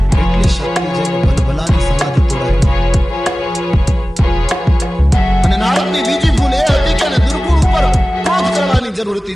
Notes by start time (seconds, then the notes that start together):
0.00 F#1
0.11 F1 F3 F4 G#4 B4 C#5, kick, closed hi-hat
0.44 kick, closed hi-hat
0.61 F3 F4 G#4 B4 C#5
0.76 snare, closed hi-hat
1.05 closed hi-hat
1.23 F1, kick
1.37 kick, closed hi-hat
1.55 E1
1.67 E1 F3 F4 G#4 B4 C#5, kick, closed hi-hat
1.99 snare, closed hi-hat
2.17 kick
2.30 F3 F4 G#4, closed hi-hat
2.34 B4 C#5
2.49 F#1
2.62 F1 F3 F4 G#4 B4 C#5, kick, closed hi-hat
2.94 kick, closed hi-hat
3.10 F3 F4 G#4 B4 C#5
3.26 snare, closed hi-hat
3.55 closed hi-hat
3.73 F1, kick
3.87 kick, closed hi-hat
4.05 E1
4.17 E1 F3 F4 G#4 B4, kick, closed hi-hat
4.21 C#5
4.49 snare, closed hi-hat
4.67 kick
4.80 snare, closed hi-hat
4.98 C#2
5.12 F#1 F#3 F#4 G#4 A4 E5 F#5, kick, closed hi-hat
5.44 kick, closed hi-hat
5.58 F#3 F#4 G#4 A4 E5
5.76 snare, closed hi-hat
6.05 E5, closed hi-hat
6.23 F#1, kick
6.37 F#5, kick, closed hi-hat
6.55 E1
6.67 E1 F#3 F#4 G#4 A4 C#5 E5, kick, closed hi-hat
6.99 snare, closed hi-hat
7.17 kick
7.30 F#3 F#4 G#4 A4 E5, closed hi-hat
7.49 C#2
7.61 F#1 F#3 F#4 G#4 A4 E5 F#5, kick, closed hi-hat
7.93 kick, closed hi-hat
8.12 F#3 F#4 G#4 A4 E5
8.24 E5, snare, closed hi-hat
8.55 closed hi-hat
8.73 E1 C#5, kick